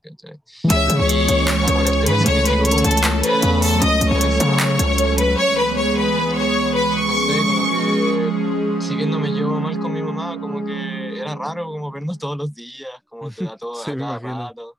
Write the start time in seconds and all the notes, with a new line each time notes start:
0.64 E3 G#3
0.70 C#2 E3 G#3 C#4 G#4 E5 E6, closed hi-hat
0.76 C#5
0.90 C#3, closed hi-hat
0.99 C#2 C#5 C#6
1.09 closed hi-hat
1.28 C#2, closed hi-hat
1.48 clap, closed hi-hat
1.68 C#2, closed hi-hat
1.87 closed hi-hat
2.06 G#2 B4 B5, closed hi-hat
2.20 E3 A3
2.26 C#2 A3 C#4 A4 C#5 C#6, closed hi-hat
2.32 C#5
2.46 B4 B5, closed hi-hat
2.65 C#5 C#6, closed hi-hat
2.71 closed hi-hat
2.78 closed hi-hat
2.84 C#2 A4 A5, closed hi-hat
2.91 closed hi-hat
2.97 closed hi-hat
3.04 clap, closed hi-hat
3.23 B4 B5, closed hi-hat
3.42 E2, closed hi-hat
3.62 A4 A5, open hi-hat
3.75 F#3 A3
3.81 C#2 F#3 C#4 A4 D#5 D#6, closed hi-hat
3.87 C#5
4.01 C#2, closed hi-hat
4.11 C#2 C#5 C#6
4.21 closed hi-hat
4.40 C#3, closed hi-hat
4.60 clap, closed hi-hat
4.79 C#2, closed hi-hat
4.98 closed hi-hat
5.18 B4 B5, closed hi-hat
5.38 C#2 E3 G#3 B3 G#4 C#5 C#6
5.57 B4 B5
5.76 C#5 C#6
5.96 B4 B5
6.35 C#5 C#6
6.74 B4 B5
6.93 F3 G#3 C#4 G#4 C#6